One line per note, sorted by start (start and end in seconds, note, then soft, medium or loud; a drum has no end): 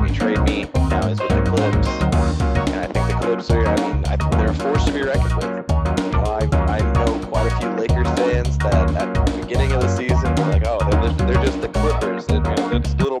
0.00 0.16 G#1 loud
0.08 muted clean electric guitar stroke soft
0.08 snare soft
0.08 closed hi-hat soft
0.20 0.64 F#3 loud
0.20 0.64 A#3 medium
0.20 0.31 A#3 medium
0.20 0.64 C4 medium
0.20 0.64 D#4 loud
0.20 muted clean electric guitar stroke soft
0.20 closed hi-hat medium
0.35 0.46 C2 medium
0.35 0.46 C4 medium
0.35 0.46 F#4 medium
0.35 0.46 A#4 medium
0.35 0.45 D#5 medium
0.35 kick medium
0.35 closed hi-hat soft
0.48 muted clean electric guitar stroke soft
0.48 snare loud
0.48 closed hi-hat medium
0.63 muted clean electric guitar stroke soft
0.63 muted fingered electric bass stroke soft
0.63 closed hi-hat soft
0.74 0.98 D#2 medium
0.74 0.88 C4 medium
0.74 0.86 C4 medium
0.74 0.88 F#4 medium
0.74 0.88 A#4 medium
0.74 0.88 D#5 medium
0.74 kick medium
0.74 open hi-hat medium
0.90 1.06 F#3 medium
0.90 1.06 A#3 medium
0.90 1.07 C4 medium
0.90 1.01 C4 medium
0.90 1.07 D#4 medium
0.90 1.01 F#4 medium
0.90 1.01 A#4 medium
0.90 1.00 D#5 medium
0.90 closed hi-hat medium
1.02 1.15 G#2 loud
1.02 muted clean electric guitar stroke soft
1.02 closed hi-hat medium
1.18 1.27 F#3 loud
1.18 1.24 C4 soft
1.18 1.24 D#4 soft
1.18 1.26 D#4 loud
1.18 1.26 C5 loud
1.18 muted clean electric guitar stroke soft
1.18 closed hi-hat soft
1.30 1.43 G#2 loud
1.30 1.48 F#3 loud
1.30 1.48 A#3 medium
1.30 1.41 A#3 medium
1.30 1.48 C4 medium
1.30 1.43 C4 soft
1.30 1.48 D#4 loud
1.30 1.43 F#4 medium
1.30 1.43 A#4 soft
1.30 1.44 D#5 medium
1.30 kick medium
1.30 closed hi-hat medium
1.46 1.56 F#2 medium
1.46 1.56 C4 soft
1.46 1.56 F#4 medium
1.46 1.56 A#4 medium
1.46 1.56 D#5 medium
1.46 closed hi-hat soft
1.57 1.70 G#2 medium
1.57 1.68 F#3 medium
1.57 1.65 C4 soft
1.57 1.74 C4 medium
1.57 1.68 D#4 medium
1.57 1.65 F#4 soft
1.57 1.74 F#4 medium
1.57 1.74 A#4 medium
1.57 1.68 C5 loud
1.57 1.74 F5 loud
1.57 snare loud
1.57 closed hi-hat loud
1.72 1.83 G#1 loud
1.72 2.11 F#3 medium
1.72 1.81 G#3 medium
1.72 2.11 A#3 medium
1.72 2.13 C4 medium
1.72 2.13 D#4 medium
1.72 kick loud
1.72 closed hi-hat soft
1.85 2.03 F#3 loud
1.85 2.03 D#4 loud
1.85 2.03 C5 loud
1.85 muted clean electric guitar stroke soft
1.85 closed hi-hat medium
2.00 2.11 D2 medium
2.00 2.09 F#3 medium
2.00 2.12 C4 soft
2.00 2.12 F#4 medium
2.00 2.11 A#4 medium
2.00 2.11 D#5 medium
2.00 closed hi-hat soft
2.12 2.36 D#2 medium
2.12 2.31 F#3 loud
2.12 2.31 A#3 loud
2.12 2.31 C#4 medium
2.12 2.29 C#4 medium
2.12 2.31 F4 loud
2.12 2.29 F#4 medium
2.12 2.28 A#4 medium
2.12 2.28 D#5 loud
2.12 kick loud
2.12 closed hi-hat medium
2.12 crash medium
2.28 snare soft
2.28 closed hi-hat soft
2.40 2.91 F#3 medium
2.40 2.91 A#3 medium
2.40 2.91 C#4 medium
2.40 2.92 F4 medium
2.40 muted clean electric guitar stroke soft
2.40 kick loud
2.40 closed hi-hat medium
2.55 2.65 C#2 medium
2.55 2.63 A#3 loud
2.55 2.66 C#4 medium
2.55 2.63 F#4 medium
2.55 2.66 F#4 medium
2.55 2.66 A#4 medium
2.55 2.63 C#5 medium
2.55 2.66 D#5 medium
2.55 kick medium
2.55 closed hi-hat soft
2.67 snare loud
2.67 closed hi-hat medium
2.83 muted fingered electric bass stroke soft
2.83 muted clean electric guitar stroke soft
2.83 closed hi-hat soft
2.95 3.18 A#1 medium
2.95 3.13 A#3 medium
2.95 3.08 C#4 medium
2.95 3.13 F#4 medium
2.95 3.08 F#4 medium
2.95 3.08 A#4 medium
2.95 3.13 C#5 medium
2.95 3.09 D#5 medium
2.95 open hi-hat medium
3.10 3.21 C#4 medium
3.10 3.21 F#4 medium
3.10 3.21 A#4 medium
3.10 3.21 D#5 medium
3.10 closed hi-hat medium
3.22 3.41 F#3 medium
3.22 3.41 A#3 medium
3.22 3.41 C#4 medium
3.22 3.41 F4 loud
3.22 muted clean electric guitar stroke soft
3.22 closed hi-hat medium
3.38 muted clean electric guitar stroke soft
3.50 3.72 D#2 medium
3.50 3.57 C#4 soft
3.50 3.63 C#4 medium
3.50 3.57 F4 soft
3.50 3.63 F#4 medium
3.50 3.63 A#4 medium
3.50 3.64 D#5 medium
3.50 kick medium
3.50 closed hi-hat medium
3.65 3.90 F#3 medium
3.65 3.90 A#3 medium
3.65 3.90 C#4 medium
3.65 3.76 C#4 medium
3.65 3.91 D#4 medium
3.65 3.76 F#4 medium
3.65 3.76 A#4 medium
3.65 3.75 D#5 medium
3.65 closed hi-hat soft
3.77 3.93 C#4 medium
3.77 3.94 F#4 medium
3.77 3.94 A#4 medium
3.77 3.94 F5 medium
3.77 snare loud
3.77 closed hi-hat loud
3.93 4.03 C#2 medium
4.05 4.18 C#2 medium
4.05 4.12 C#4 soft
4.05 4.12 F4 soft
4.05 muted clean electric guitar stroke soft
4.05 closed hi-hat medium
4.20 4.30 D2 loud
4.20 4.31 C#4 medium
4.20 4.31 F#4 medium
4.20 4.30 A#4 medium
4.20 4.30 D#5 medium
4.20 closed hi-hat medium
4.32 4.55 D#2 loud
4.32 4.50 F#3 loud
4.32 4.50 A#3 medium
4.32 4.48 C#4 medium
4.32 4.50 C#4 loud
4.32 4.51 F4 loud
4.32 4.47 F#4 medium
4.32 4.47 A#4 medium
4.32 4.46 D#5 medium
4.32 kick loud
4.32 closed hi-hat medium
4.47 muted clean electric guitar stroke soft
4.47 snare soft
4.47 closed hi-hat soft
4.59 5.11 F#3 medium
4.59 5.11 A#3 medium
4.59 5.11 C#4 medium
4.59 5.11 F4 medium
4.59 muted clean electric guitar stroke soft
4.59 closed hi-hat medium
4.74 4.85 G#1 medium
4.74 4.86 C#4 medium
4.74 4.85 F#4 medium
4.74 4.85 A#4 medium
4.74 4.85 D#5 medium
4.74 kick medium
4.74 closed hi-hat soft
4.87 snare loud
4.87 closed hi-hat medium
5.02 muted clean electric guitar stroke medium
5.02 muted fingered electric bass stroke soft
5.02 closed hi-hat soft
5.14 5.37 A#1 medium
5.14 5.27 C#4 medium
5.14 5.28 F#4 medium
5.14 5.28 A#4 medium
5.14 5.28 D#5 medium
5.14 kick loud
5.14 open hi-hat medium
5.30 5.41 C#4 soft
5.30 5.41 F#4 medium
5.30 5.40 A#4 medium
5.30 5.40 D#5 medium
5.30 closed hi-hat medium
5.41 5.60 F#3 medium
5.41 5.60 A#3 medium
5.41 5.60 C#4 medium
5.41 5.60 F4 medium
5.41 muted clean electric guitar stroke soft
5.41 closed hi-hat medium
5.57 muted clean electric guitar stroke soft
5.69 5.92 D#2 loud
5.69 5.77 C#4 soft
5.69 5.82 C#4 medium
5.69 5.77 F4 soft
5.69 5.83 F#4 medium
5.69 5.83 A#4 medium
5.69 5.95 C#5 medium
5.69 5.83 D#5 medium
5.69 kick medium
5.69 closed hi-hat medium
5.85 6.10 F#3 medium
5.85 6.10 A#3 medium
5.85 6.10 C#4 medium
5.85 5.96 C#4 medium
5.85 6.10 F4 medium
5.85 5.96 F#4 medium
5.85 5.96 A#4 medium
5.85 5.95 D#5 medium
5.85 closed hi-hat soft
5.97 6.23 A#4 medium
5.97 muted fingered electric bass stroke soft
5.97 snare loud
5.97 closed hi-hat loud
6.13 6.23 A#1 medium
6.13 6.25 C#4 medium
6.13 6.25 F#4 medium
6.13 6.26 A#4 medium
6.13 6.26 D#5 medium
6.13 kick medium
6.25 6.32 C#4 soft
6.25 6.32 F4 soft
6.25 6.50 G#4 medium
6.25 closed hi-hat medium
6.40 6.50 D2 medium
6.40 muted clean electric guitar stroke soft
6.40 closed hi-hat medium
6.52 6.75 D#2 loud
6.52 6.70 F#3 loud
6.52 6.70 A#3 loud
6.52 6.71 C#4 loud
6.52 6.69 C#4 medium
6.52 6.71 F4 loud
6.52 6.69 F#4 medium
6.52 6.68 A#4 medium
6.52 6.67 D#5 medium
6.52 kick loud
6.52 closed hi-hat medium
6.68 muted clean electric guitar stroke medium
6.68 snare soft
6.68 closed hi-hat soft
6.79 7.31 F#3 medium
6.79 7.31 A#3 medium
6.79 7.31 C#4 medium
6.79 7.31 F4 medium
6.79 muted clean electric guitar stroke soft
6.79 kick loud
6.79 closed hi-hat medium
6.95 7.05 C#2 medium
6.95 7.02 A#3 loud
6.95 7.06 C#4 soft
6.95 7.02 F#4 loud
6.95 7.06 F#4 medium
6.95 7.06 A#4 medium
6.95 7.03 C#5 loud
6.95 7.05 D#5 medium
6.95 kick loud
6.95 closed hi-hat medium
7.07 muted clean electric guitar stroke soft
7.07 snare loud
7.07 closed hi-hat medium
7.22 muted fingered electric bass stroke soft
7.22 muted clean electric guitar stroke soft
7.22 closed hi-hat soft
7.34 7.57 A#1 medium
7.34 7.52 A#3 medium
7.34 7.48 C#4 medium
7.34 7.52 F#4 medium
7.34 7.48 F#4 medium
7.34 7.48 A#4 medium
7.34 7.52 C#5 loud
7.34 7.48 D#5 medium
7.34 open hi-hat medium
7.50 7.61 C#4 medium
7.50 7.61 F#4 medium
7.50 7.61 A#4 medium
7.50 7.60 D#5 medium
7.50 closed hi-hat medium
7.61 7.80 F#3 medium
7.61 7.80 A#3 medium
7.61 7.80 C#4 medium
7.61 7.80 F4 medium
7.61 closed hi-hat medium
7.78 muted clean electric guitar stroke soft
7.89 8.12 D#2 loud
7.89 8.02 C#4 medium
7.89 7.97 C#4 soft
7.89 7.97 F4 soft
7.89 8.02 F#4 medium
7.89 8.03 A#4 medium
7.89 8.03 D#5 medium
7.89 kick medium
7.89 closed hi-hat medium
8.05 8.30 F#3 medium
8.05 8.30 A#3 medium
8.05 8.30 C#4 medium
8.05 8.16 C#4 medium
8.05 8.30 F4 medium
8.05 8.16 F#4 medium
8.05 8.15 A#4 medium
8.05 8.15 D#5 medium
8.05 closed hi-hat soft
8.17 8.33 C#4 medium
8.17 8.33 F#4 medium
8.17 8.34 A#4 medium
8.17 8.34 F5 medium
8.17 snare loud
8.17 closed hi-hat loud
8.33 8.43 C#2 loud
8.44 8.57 C#2 loud
8.44 8.52 C#4 soft
8.44 8.52 F4 soft
8.44 muted clean electric guitar stroke soft
8.44 closed hi-hat medium
8.60 8.70 D2 medium
8.60 8.71 C#4 medium
8.60 8.70 F#4 medium
8.60 8.70 A#4 medium
8.60 8.70 D#5 medium
8.60 closed hi-hat medium
8.72 8.95 D#2 loud
8.72 8.90 F#3 loud
8.72 8.90 A#3 loud
8.72 8.90 C#4 medium
8.72 8.88 C#4 medium
8.72 8.90 F4 loud
8.72 8.88 F#4 medium
8.72 8.87 A#4 medium
8.72 8.87 D#5 loud
8.72 kick loud
8.72 closed hi-hat medium
8.88 snare soft
8.88 closed hi-hat soft
8.99 9.50 F#3 medium
8.99 9.51 A#3 medium
8.99 9.51 C#4 medium
8.99 9.51 F4 medium
8.99 muted clean electric guitar stroke soft
8.99 closed hi-hat medium
9.15 9.25 G#1 medium
9.15 9.26 C#4 medium
9.15 9.26 F#4 medium
9.15 9.25 A#4 medium
9.15 9.25 D#5 medium
9.15 kick loud
9.15 closed hi-hat medium
9.27 muted clean electric guitar stroke soft
9.27 snare loud
9.27 closed hi-hat medium
9.42 muted clean electric guitar stroke soft
9.42 muted fingered electric bass stroke soft
9.42 closed hi-hat soft
9.54 9.77 A#1 medium
9.54 9.67 C#4 medium
9.54 9.68 F#4 medium
9.54 9.68 A#4 medium
9.54 9.68 D#5 medium
9.54 kick medium
9.54 open hi-hat medium
9.70 9.81 C#4 soft
9.70 9.80 F#4 medium
9.70 9.80 A#4 medium
9.70 9.80 D#5 medium
9.70 closed hi-hat medium
9.81 9.95 F#2 medium
9.81 10.00 F#3 medium
9.81 10.00 A#3 medium
9.81 10.00 C#4 medium
9.81 10.00 F4 medium
9.81 closed hi-hat medium
9.96 muted clean electric guitar stroke soft
9.96 closed hi-hat soft
10.09 10.22 D#2 medium
10.09 10.17 C#4 soft
10.09 10.26 C#4 medium
10.09 10.17 F4 soft
10.09 10.25 F#4 medium
10.09 10.25 A#4 medium
10.09 10.24 D#5 medium
10.09 kick medium
10.09 closed hi-hat medium
10.25 10.35 D#2 medium
10.25 10.50 F#3 medium
10.25 10.50 A#3 medium
10.25 10.50 C#4 medium
10.25 10.50 F4 medium
10.25 closed hi-hat soft
10.37 10.50 D#3 medium
10.37 10.53 C#4 medium
10.37 10.53 F#4 medium
10.37 10.54 A#4 medium
10.37 10.54 F5 medium
10.37 snare loud
10.37 closed hi-hat loud
10.52 10.62 D#2 medium
10.52 kick medium
10.52 closed hi-hat soft
10.64 10.72 C#4 soft
10.64 10.72 F4 soft
10.64 muted clean electric guitar stroke soft
10.64 closed hi-hat medium
10.80 10.90 D2 medium
10.80 10.91 C#4 medium
10.80 10.91 F#4 medium
10.80 10.91 A#4 medium
10.80 10.90 D#5 medium
10.80 closed hi-hat medium
10.92 11.02 D#3 medium
10.92 11.10 F#3 loud
10.92 11.10 A#3 loud
10.92 11.10 C#4 loud
10.92 11.08 C#4 medium
10.92 11.10 F4 loud
10.92 11.08 F#4 medium
10.92 11.08 A#4 loud
10.92 11.07 D#5 loud
10.92 kick loud
10.92 closed hi-hat medium
11.07 muted clean electric guitar stroke soft
11.07 snare soft
11.07 closed hi-hat soft
11.19 11.70 F#3 medium
11.19 11.29 F#3 medium
11.19 11.71 A#3 medium
11.19 11.71 C#4 medium
11.19 11.71 F4 medium
11.19 muted clean electric guitar stroke soft
11.19 kick medium
11.19 closed hi-hat medium
11.34 11.45 C#2 medium
11.34 11.42 A#3 medium
11.34 11.46 C#4 medium
11.34 11.42 F#4 medium
11.34 11.46 F#4 medium
11.34 11.45 A#4 medium
11.34 11.42 C#5 loud
11.34 11.45 D#5 medium
11.34 kick medium
11.34 closed hi-hat soft
11.47 snare loud
11.47 closed hi-hat medium
11.62 muted clean electric guitar stroke medium
11.62 muted fingered electric bass stroke medium
11.62 closed hi-hat soft
11.74 11.97 A#1 medium
11.74 11.84 G#3 medium
11.74 11.98 A#3 medium
11.74 11.87 C#4 medium
11.74 11.98 F#4 medium
11.74 11.88 F#4 medium
11.74 11.88 A#4 medium
11.74 11.98 C#5 loud
11.74 11.88 D#5 medium
11.74 open hi-hat medium
11.90 12.01 C#4 medium
11.90 12.01 F#4 soft
11.90 12.00 A#4 medium
11.90 12.00 D#5 medium
11.90 closed hi-hat medium
12.01 12.20 F#3 medium
12.01 12.20 A#3 medium
12.01 12.20 C#4 medium
12.01 12.20 F4 medium
12.01 muted clean electric guitar stroke soft
12.01 closed hi-hat medium
12.17 muted clean electric guitar stroke medium
12.29 12.52 D#2 medium
12.29 12.39 A#3 medium
12.29 12.37 C#4 soft
12.29 12.42 C#4 medium
12.29 12.37 F4 soft
12.29 12.43 F#4 medium
12.29 12.43 A#4 medium
12.29 12.43 D#5 medium
12.29 kick loud
12.29 closed hi-hat medium
12.44 12.69 F#3 medium
12.44 12.70 A#3 medium
12.44 12.70 C#4 medium
12.44 12.56 C#4 medium
12.44 12.70 F4 medium
12.44 12.56 F#4 medium
12.44 12.55 A#4 medium
12.44 12.55 D#5 medium
12.44 closed hi-hat soft
12.57 12.73 C#4 medium
12.57 12.73 F#4 medium
12.57 12.74 A#4 medium
12.57 12.74 F5 loud
12.57 snare loud
12.57 closed hi-hat loud
12.72 12.83 C#2 medium
12.72 12.80 A#3 medium
12.84 12.97 C#2 medium
12.84 12.92 C#4 soft
12.84 12.92 F4 soft
12.84 muted clean electric guitar stroke soft
12.84 closed hi-hat medium
12.99 13.05 D2 medium
12.99 13.05 F#3 medium
12.99 13.05 C#4 medium
12.99 13.05 F#4 medium
12.99 13.05 A#4 medium
12.99 13.05 D#5 medium
12.99 closed hi-hat medium